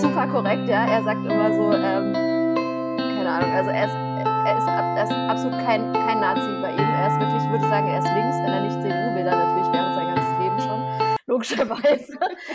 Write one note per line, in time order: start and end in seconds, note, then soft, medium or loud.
0.00 3.40 C3 medium
0.00 1.84 G3 medium
0.00 0.11 D4 soft
0.00 1.29 G4 soft
0.04 0.87 C5 medium
0.45 1.72 C4 soft
0.88 2.56 C5 medium
1.30 2.13 E4 soft
1.72 2.98 C4 soft
2.14 3.49 E4 soft
2.56 3.42 C5 medium
2.98 3.82 C4 medium
3.41 6.79 C3 medium
3.41 4.25 A4 medium
3.83 5.10 C4 soft
4.26 5.94 A4 medium
4.67 5.52 F4 medium
5.10 6.36 C4 medium
5.52 8.05 F4 soft
5.95 6.78 A4 medium
6.36 7.20 C4 medium
6.78 10.16 D3 medium
6.78 7.63 A4 medium
7.21 8.47 C4 medium
7.63 9.32 A4 medium
8.05 8.89 F4 medium
8.47 9.73 C4 medium
8.90 10.25 F4 medium
9.32 10.16 A4 medium
9.74 10.58 C4 medium
10.16 11.16 C3 medium
10.16 10.99 A4 medium
10.58 11.16 C4 medium
11.00 11.16 A4 medium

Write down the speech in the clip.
super korrekt, ja. Er sagt immer so, ähm, keine Ahnung, also er ist, er ist, er ist absolut kein, kein Nazi bei ihm. Er ist wirklich, ich würde sagen, er ist links, wenn er nicht CDU will, dann natürlich wäre sein ganzes Leben schon, logischerweise.